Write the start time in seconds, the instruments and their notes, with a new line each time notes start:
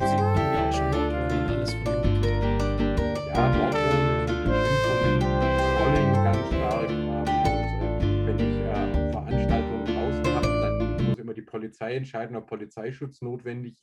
Already playing: trumpet C5
0.00 upright bass G2, nylon-string guitar G3 C4 E4, cuban tres G4
0.18 flute A4, cuban tres C5, muted nylon-string guitar stroke
0.36 upright bass E2, nylon-string guitar G3 C4 E4, cuban tres G4
0.54 upright bass D2, nylon-string guitar C3 E3 G3 C4 E4
0.74 flute G4, cuban tres D5
0.92 nylon-string guitar D3 A3 D4 F4, cuban tres D4, flute A4
1.11 flute F4
1.29 nylon-string guitar D3 A3 D4 F4, cuban tres F4
1.48 upright bass A1, nylon-string guitar A3 D4 F4
1.67 cuban tres A4, muted nylon-string guitar stroke
1.86 nylon-string guitar A3 D4 F4, cuban tres D5
2.03 upright bass G1, nylon-string guitar D3 A3 D4 F4
2.23 cuban tres A#4
2.41 nylon-string guitar D3 G3 A#3 D4 G4
2.60 cuban tres D4
2.78 nylon-string guitar D3 G3 A#3 D4 G4
2.97 upright bass D2, nylon-string guitar A#3 D4 G4, cuban tres A#4
3.15 cuban tres D5, muted nylon-string guitar stroke
3.34 upright bass C2, nylon-string guitar A#3 D4 G4, trumpet F4, cuban tres A#4
3.52 upright bass D2, nylon-string guitar D3 G3 A#3 D4 G4
3.72 trumpet A4, cuban tres D5
3.90 nylon-string guitar D3 A3 D4 F4, cuban tres D4
4.27 nylon-string guitar D3 A3 D4 F4, cuban tres F4
4.46 upright bass A1, nylon-string guitar A3 D4 F4, trumpet C5
4.65 cuban tres A4, muted nylon-string guitar stroke
4.83 nylon-string guitar A3 D4 F4, cuban tres D5
5.01 upright bass C2, nylon-string guitar D3 A3 D4 F4
5.21 cuban tres G4, trumpet C5
5.40 nylon-string guitar C3 E3 G3 C4 E4
5.58 cuban tres C4, flute G4
5.76 nylon-string guitar C3 E3 G3 C4 E4, flute A4
5.95 upright bass G2, nylon-string guitar G3 C4 E4, flute G4, cuban tres G4
6.13 flute A4, cuban tres C5, muted nylon-string guitar stroke
6.32 upright bass E2, nylon-string guitar G3 C4 E4, cuban tres G4
6.42 flute A#4
6.50 upright bass D2, nylon-string guitar C3 E3 G3 C4 E4, flute C5
6.71 cuban tres D5
6.88 nylon-string guitar D3 A3 D4 F4
7.25 nylon-string guitar D3 A3 D4 F4, cuban tres G4
7.44 upright bass A1, nylon-string guitar A3 D4 F4, cuban tres A4
7.62 muted nylon-string guitar stroke
7.81 nylon-string guitar A3 D4 F4
8.00 upright bass G1, nylon-string guitar D3 A3 D4 F4
8.38 nylon-string guitar D3 G3 A#3 D4 G4
8.74 nylon-string guitar D3 G3 A#3 D4 G4
8.94 upright bass D2, nylon-string guitar A#3 D4 G4
9.12 muted nylon-string guitar stroke
9.30 upright bass C2, nylon-string guitar A#3 D4 G4
9.49 upright bass D2, nylon-string guitar D3 G3 A#3 D4 G4
9.86 nylon-string guitar D3 A3 D4 F4
10.24 nylon-string guitar D3 A3 D4 F4, cuban tres C5
10.42 upright bass A1, nylon-string guitar A3 D4 F4, cuban tres D5
10.61 muted nylon-string guitar stroke
10.80 nylon-string guitar A3 D4 F4
10.98 upright bass C2, nylon-string guitar D3 A3 D4 F4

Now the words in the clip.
Sie haben ja auch schon Morddrohungen und alles von denen gekriegt. Ja, Morddrohungen, Beschimpfungen, Trolling ganz stark. Ähm, und äh, wenn ich äh, Veranstaltungen draußen habe, dann muss immer die Polizei entscheiden, ob Polizeischutz notwendig